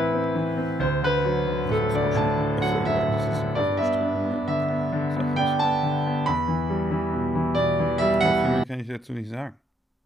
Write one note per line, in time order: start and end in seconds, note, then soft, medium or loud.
0.00 0.75 A2 medium
0.00 0.35 E3 medium
0.00 0.13 C4 soft
0.00 0.81 E4 medium
0.00 0.77 B4 medium
0.00 0.81 E5 medium
0.00 0.82 F#5 medium
0.13 0.55 C4 soft
0.35 0.79 E3 soft
0.57 0.79 C4 soft
0.79 3.51 D2 medium
0.79 1.03 C5 medium
1.02 1.46 D3 soft
1.02 1.73 B4 medium
1.25 2.60 F#3 soft
1.47 1.91 D3 soft
1.69 2.13 A2 soft
1.69 1.94 A4 medium
1.92 2.36 D3 soft
1.92 2.17 D5 medium
2.14 3.07 A2 medium
2.14 2.64 A5 medium
2.37 2.84 D3 soft
2.61 3.52 F#3 soft
2.61 2.84 F#5 medium
2.85 3.31 D3 soft
2.85 3.57 E5 medium
3.08 3.53 A2 soft
3.32 3.55 D3 soft
3.55 6.23 G2 medium
3.55 3.79 D5 medium
3.77 4.23 B3 soft
3.77 4.46 E5 medium
4.03 5.37 D4 soft
4.25 4.68 B3 soft
4.47 4.91 D3 soft
4.47 5.41 E5 medium
4.70 5.15 B3 soft
4.92 5.81 D3 medium
5.16 5.60 B3 soft
5.36 6.24 D4 medium
5.36 5.60 G5 medium
5.59 6.05 B3 soft
5.59 6.28 A5 medium
5.83 6.25 D3 soft
6.06 6.27 B3 soft
6.26 8.64 E2 medium
6.26 7.09 B5 medium
6.48 6.90 E3 soft
6.69 7.99 G3 soft
6.91 7.33 E3 soft
7.13 7.55 B2 soft
7.35 7.78 E3 soft
7.55 8.43 B2 medium
7.55 8.00 D5 medium
7.79 8.21 E3 medium
7.98 8.64 G3 medium
7.98 8.22 E5 medium
8.21 8.64 E3 soft
8.21 8.64 F#5 medium
8.45 8.64 B2 medium